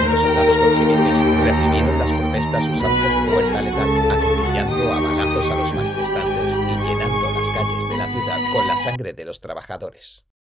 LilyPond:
<<
  \new Staff \with { instrumentName = "Violin section" } { \time 3/4 \key gis \minor \tempo 4 = 62 << { ais''16 g''16 ais''16 g''16 ais''16 g''16 ais''16 g''16 ais''16 g''16 ais''16 g''16 | b''16 gis''16 b''16 gis''16 cis'''16 a''16 cis'''16 a''16 dis'''16 cis'''16 dis'''16 cis'''16 | gis''16 b''16 gis''16 b''16 cis'''4 b''8. gis''16 | } \\ { r2. | r2. | r2 b''4 | } >> }
  \new Staff \with { instrumentName = "Violin section" } { \time 3/4 \key gis \minor ais''4 g''4 r4 | b''8 ais''16 fis''16 a''8. fis''16 g''4 | g''4 gis''4 r4 | }
  \new Staff \with { instrumentName = "Viola section" } { \time 3/4 \key gis \minor ais'4 g'4 r4 | b'8 ais'16 fis'16 a'8. fis'16 g'4 | g'4 gis'4 r4 | }
  \new Staff \with { instrumentName = "Cello section" } { \clef bass \time 3/4 \key gis \minor dis,2. | b,4 cis4 dis4 | gis,2 b4 | }
  \new Staff \with { instrumentName = "Double bass section" } { \clef bass \time 3/4 \key gis \minor dis,2. | b,,4 cis,4 dis,4 | gis,,2. | }
>>